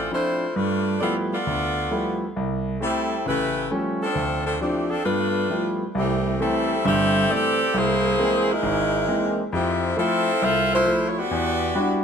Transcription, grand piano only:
0.11 F3 C4 D4 E4
0.56 G2
1.01 F3 G3 A3 B3 E4
1.47 D2
1.91 F3 G3 A3 B3 E4
2.36 C2
2.80 A3 C4 E4
3.26 A1 C#3
3.71 F3 G3 A3 C#4
4.15 D2
4.60 F3 C4 D4
5.05 G2 B3
5.50 F3 G3 A3 B3 E4
5.95 C2
6.40 E3 A3 C4
6.85 G1 G2
7.29 E3 A3 C4
7.74 C2
8.19 E3 G#3 A#3 C4
8.63 G#1
9.08 E3 G#3 A#3 C4
9.53 F2
9.97 F3 A3 E4
10.42 C2
10.86 F3 A3 E4
11.31 E2
11.75 G3 D4 E4 F#4

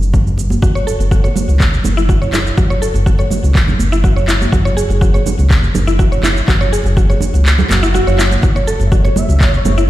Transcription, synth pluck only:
0.62 F#4
0.75 C#5
0.87 A4
1.11 F#4
1.24 C#5
1.97 E4
2.09 F#4
2.22 C#5
2.33 E4
2.57 F#4
2.70 C#5
2.82 A4
3.06 F#4
3.19 C#5
3.92 E4
4.04 F#4
4.16 C#5
4.28 E4
4.52 F#4
4.65 C#5
4.77 G#4
5.01 F#4
5.14 C#5
5.87 E4
5.99 F#4
6.12 C#5
6.24 E4
6.48 F#4
6.61 C#5
6.73 G#4
6.97 F#4
7.10 C#5
7.83 E4
7.95 F#4
8.07 C#5
8.19 E4
8.43 F#4
8.56 C#5
8.67 A4
8.92 F#4
9.05 C#5
9.78 E4

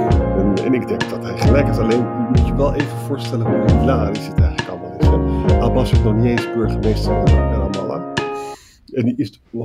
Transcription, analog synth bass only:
0.11 A#1
1.45 G#1
2.35 F1
3.69 D#2
5.03 C#2
5.49 G#1
5.93 A#1
6.63 A#1
6.83 G#1
7.27 C#2

